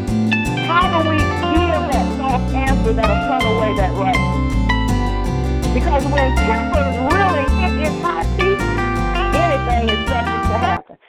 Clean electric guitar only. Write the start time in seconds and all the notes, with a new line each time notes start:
0.33 A5
0.57 G5
0.70 D5
0.81 D5
0.93 D5
1.05 D5
1.18 D5
1.31 A4
1.43 F4
3.04 F5
3.41 C6
4.15 C6
4.70 B5
6.18 A#5
6.37 F5
7.11 D5
7.29 C5
7.48 A4
8.41 D5
8.60 A#4
8.78 G4
9.15 G4
9.34 G4
9.89 D5
10.07 A#4
10.27 G4
10.63 G4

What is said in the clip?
How do we give that soft answer that'll turn away that wrath? Because when tempers really hit its high peak, anything is subject to happen.